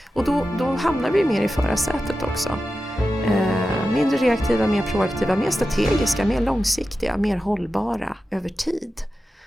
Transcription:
0.15 0.25 D2 soft
0.15 2.94 A2 soft
0.15 0.83 F3 soft
0.15 2.93 D4 soft
0.15 2.95 D4 soft
0.15 0.83 F4 medium
0.15 2.95 F4 soft
0.15 0.39 A4 soft
0.15 1.07 A4 soft
0.15 2.94 D5 soft
0.15 2.95 D5 soft
0.15 2.95 F5 soft
0.15 2.94 A5 soft
0.15 5.82 A5 soft
0.15 taiko soft
0.40 0.48 D2 soft
0.40 0.48 F4 soft
0.64 0.72 D2 soft
0.64 0.72 D4 soft
0.86 0.95 D2 soft
0.86 1.10 E3 soft
0.86 1.10 E4 medium
0.86 1.09 A4 soft
0.86 taiko soft
1.10 1.18 D2 soft
1.10 1.46 D3 soft
1.10 1.45 D4 medium
1.10 1.18 F4 soft
1.10 1.57 A#4 soft
1.45 1.58 C#3 soft
1.45 1.57 C#4 medium
1.56 1.64 D2 medium
1.56 2.03 D3 medium
1.56 2.03 D4 medium
1.56 2.49 A4 medium
1.56 1.79 A4 medium
1.56 taiko medium
1.80 1.88 D2 soft
1.80 1.89 F4 soft
2.03 2.12 D2 soft
2.03 2.73 A2 soft
2.03 2.73 A3 medium
2.03 2.13 D4 soft
2.27 2.35 D2 medium
2.27 2.50 A4 medium
2.50 2.59 D2 soft
2.50 2.61 F4 soft
2.50 2.98 F5 medium
2.97 3.06 A1 medium
2.97 5.57 A2 medium
2.97 3.65 A3 medium
2.97 4.37 C#4 medium
2.97 4.40 C#4 medium
2.97 4.40 E4 medium
2.97 3.64 A4 medium
2.97 3.21 A4 medium
2.97 4.38 C#5 medium
2.97 3.91 C#5 medium
2.97 4.40 E5 medium
2.97 4.38 E5 medium
2.97 5.61 A5 medium
2.97 taiko medium
3.22 3.30 A1 medium
3.22 3.31 E4 soft
3.46 3.54 A1 medium
3.46 3.54 C#4 soft
3.69 3.77 A1 medium
3.69 3.93 G3 medium
3.69 3.93 G4 medium
3.69 3.92 A4 medium
3.92 4.00 A1 soft
3.92 4.40 E3 medium
3.92 4.39 E4 medium
3.92 4.02 E4 medium
3.92 4.40 E5 medium
4.40 4.48 D2 medium
4.40 5.37 D3 medium
4.40 4.46 D3 soft
4.40 5.83 D4 medium
4.40 5.37 D4 medium
4.40 5.82 F4 medium
4.40 5.59 F4 medium
4.40 4.63 A4 medium
4.40 5.83 D5 medium
4.40 4.83 D5 soft
4.40 5.58 F5 medium
4.40 5.62 F5 soft
4.40 taiko medium
4.40 cymbal swell medium
4.48 4.54 D3 soft
4.55 4.62 D3 soft
4.63 4.72 D2 soft
4.63 4.68 D3 soft
4.63 4.73 F4 soft
4.70 4.77 D3 soft
4.78 4.84 D3 soft
4.89 4.98 D2 soft
4.89 5.11 G4 medium
4.94 4.99 D3 soft
5.00 5.08 D3 soft
5.09 5.15 D3 medium
5.13 5.21 D2 medium
5.13 5.23 D3 medium
5.13 5.37 F4 medium
5.24 5.30 D3 medium
5.31 5.38 D3 medium
5.36 5.45 D2 soft
5.36 5.45 D3 medium
5.36 5.60 E4 medium
5.46 5.54 D3 medium
5.55 5.61 D3 medium
5.60 5.70 D3 medium
5.60 5.85 D4 medium
5.71 5.79 D3 medium
5.84 6.13 D2 medium
5.84 6.05 A2 medium
5.84 6.08 D3 medium
5.84 6.13 D4 medium
5.84 6.06 D4 medium
5.84 6.13 D4 medium
5.84 6.05 F4 medium
5.84 6.12 F4 medium
5.84 6.13 A4 medium
5.84 6.13 D5 medium
5.84 6.14 D5 medium
5.84 6.13 F5 medium
5.84 concert bass drum medium
5.84 taiko low medium
5.84 crash medium
5.84 impact medium

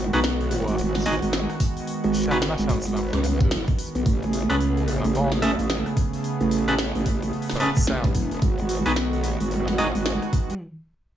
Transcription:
0.00 0.11 G#1 loud
0.00 4.02 D#3 medium
0.00 4.02 G#3 medium
0.00 10.55 B3 medium
0.00 4.02 F#4 medium
0.13 0.65 B1 loud
0.13 0.19 D#4 medium
0.13 0.19 F#4 medium
0.13 0.19 G#4 medium
0.13 0.19 B4 loud
0.13 open hi-hat soft
0.24 snare loud
0.24 open hi-hat soft
0.41 open hi-hat soft
0.51 open hi-hat medium
0.68 1.04 G#1 medium
0.68 open hi-hat soft
0.78 open hi-hat soft
0.95 snare soft
0.95 open hi-hat soft
1.06 1.20 G#1 loud
1.06 1.14 D#4 medium
1.06 1.14 F#4 medium
1.06 1.14 G#4 medium
1.06 1.14 D#5 loud
1.06 open hi-hat medium
1.22 1.47 G#1 loud
1.22 open hi-hat soft
1.33 snare loud
1.33 open hi-hat soft
1.50 cross-stick soft
1.50 open hi-hat soft
1.60 kick loud
1.60 open hi-hat medium
1.77 open hi-hat soft
1.87 open hi-hat soft
2.04 2.56 G#1 loud
2.04 open hi-hat soft
2.15 open hi-hat medium
2.31 2.37 D#4 medium
2.31 2.37 F#4 medium
2.31 2.37 G#4 medium
2.31 2.37 B4 loud
2.31 open hi-hat soft
2.42 snare loud
2.42 open hi-hat soft
2.58 3.11 G#1 loud
2.58 open hi-hat soft
2.69 kick medium
2.69 open hi-hat medium
2.86 open hi-hat soft
2.96 open hi-hat soft
3.13 3.49 C#2 loud
3.13 cross-stick medium
3.13 snare soft
3.13 open hi-hat soft
3.24 open hi-hat medium
3.41 kick loud
3.51 3.65 F#1 medium
3.51 snare loud
3.51 open hi-hat soft
3.68 kick loud
3.68 open hi-hat soft
3.79 open hi-hat medium
3.95 4.04 B1 loud
3.95 open hi-hat soft
4.06 4.47 A1 loud
4.06 8.38 C#3 medium
4.06 8.38 A3 medium
4.06 8.38 G#4 medium
4.06 kick loud
4.06 open hi-hat soft
4.23 open hi-hat soft
4.33 open hi-hat medium
4.50 5.02 C#2 loud
4.50 4.55 C#4 medium
4.50 4.55 G#4 medium
4.50 4.55 A4 medium
4.50 4.55 B4 loud
4.50 open hi-hat soft
4.61 open hi-hat soft
4.77 open hi-hat soft
4.88 open hi-hat medium
5.04 5.41 A1 medium
5.04 open hi-hat soft
5.15 open hi-hat soft
5.32 snare soft
5.32 open hi-hat soft
5.42 5.56 A1 loud
5.42 5.51 C#4 medium
5.42 5.50 G#4 medium
5.42 5.50 A4 medium
5.42 5.50 E5 loud
5.42 open hi-hat medium
5.59 5.83 A1 loud
5.59 open hi-hat soft
5.70 snare loud
5.70 open hi-hat soft
5.86 cross-stick soft
5.86 open hi-hat soft
5.97 kick loud
5.97 open hi-hat medium
6.13 open hi-hat soft
6.24 open hi-hat soft
6.41 6.93 A1 loud
6.41 open hi-hat soft
6.51 open hi-hat medium
6.68 6.73 C#4 medium
6.68 6.73 G#4 medium
6.68 6.73 A4 medium
6.68 6.73 B4 loud
6.68 open hi-hat soft
6.78 snare loud
6.78 open hi-hat soft
6.95 7.31 A1 loud
6.95 open hi-hat soft
7.06 kick medium
7.06 open hi-hat medium
7.22 open hi-hat soft
7.33 open hi-hat soft
7.42 open hi-hat soft
7.50 cross-stick medium
7.50 snare soft
7.50 open hi-hat soft
7.51 snare soft
7.51 open hi-hat soft
7.56 7.69 B4 medium
7.56 snare soft
7.60 7.69 C#4 medium
7.60 7.69 G#4 medium
7.60 7.69 A4 medium
7.60 snare soft
7.60 open hi-hat medium
7.66 snare soft
7.69 snare soft
7.77 kick loud
7.77 open hi-hat soft
7.87 8.13 A1 medium
7.87 snare loud
8.04 kick loud
8.04 open hi-hat soft
8.15 8.40 E1 loud
8.15 kick medium
8.15 open hi-hat medium
8.31 open hi-hat soft
8.42 8.83 G#1 loud
8.42 10.55 D#3 medium
8.42 10.55 G#3 medium
8.42 10.55 F#4 medium
8.42 kick loud
8.42 open hi-hat soft
8.58 open hi-hat soft
8.69 open hi-hat medium
8.86 9.38 B1 loud
8.86 8.91 D#4 medium
8.86 8.91 F#4 medium
8.86 8.91 G#4 medium
8.86 8.91 B4 loud
8.86 open hi-hat soft
8.96 snare loud
8.96 open hi-hat soft
9.13 open hi-hat soft
9.24 open hi-hat medium
9.40 9.77 G#1 loud
9.40 open hi-hat soft
9.51 open hi-hat soft
9.68 snare soft
9.68 open hi-hat soft
9.78 9.92 G#1 medium
9.78 9.87 D#4 medium
9.78 9.87 F#4 medium
9.78 9.87 G#4 medium
9.78 9.87 D#5 loud
9.78 open hi-hat medium
9.95 10.20 G#1 loud
9.95 open hi-hat soft
10.06 snare loud
10.06 open hi-hat soft
10.22 cross-stick soft
10.22 open hi-hat soft
10.33 kick loud
10.33 open hi-hat medium
10.50 open hi-hat soft

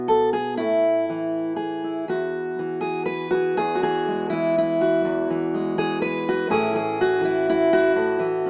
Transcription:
0.00 0.60 B2 medium
0.00 0.62 B3 medium
0.00 0.34 F#4 medium
0.08 0.33 A4 medium
0.33 0.57 G#4 medium
0.57 2.05 A2 medium
0.57 1.56 E4 medium
1.10 2.58 E3 medium
1.56 2.07 G#4 medium
1.84 2.09 E4 soft
2.08 3.57 E2 medium
2.08 3.29 F#4 medium
2.59 3.81 E3 medium
2.81 3.05 G#4 medium
3.06 3.34 B4 loud
3.31 3.57 F#4 medium
3.31 3.56 G#4 soft
3.57 5.04 E2 medium
3.57 3.82 G#4 loud
3.75 4.32 F#4 medium
3.82 4.32 E3 medium
3.82 4.29 G#4 loud
4.08 5.53 G#3 soft
4.30 5.30 E3 medium
4.30 4.55 E4 medium
4.58 5.30 E4 medium
4.81 6.27 F#4 loud
5.05 6.49 E2 medium
5.30 5.78 E3 medium
5.54 6.51 G#3 soft
5.78 6.50 E3 medium
5.78 6.01 G#4 medium
6.02 6.50 B4 loud
6.29 6.51 F#4 loud
6.50 7.93 A2 medium
6.50 6.73 E3 medium
6.50 7.94 C#4 medium
6.50 7.01 E4 medium
6.50 6.75 G#4 loud
6.74 7.21 E3 medium
6.74 7.24 G#4 loud
7.01 7.72 F#4 loud
7.21 8.18 E3 medium
7.21 7.48 E4 medium
7.50 8.22 E4 loud
7.73 8.50 F#4 loud
7.95 8.50 A2 medium
8.19 8.50 E3 medium
8.46 8.50 C#4 soft

